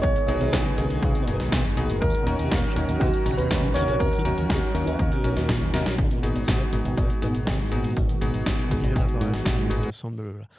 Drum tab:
HH |xxxxxxxxxxxxxxxx|xxxxxxxxxxxxxxxx|xxxxxxxxxxxxxxxx|xxxxxxxxxxxxxxxx|
SD |----o------oo---|----o-------o---|----o------oo-oo|----o-------o---|
BD |o---o---o---o---|o---o---o---o---|o---o---o---o---|o---o---o---o---|

HH |xxxxxxxxxxxxxxxx|
SD |----o------oo---|
BD |o---o-o-o---o---|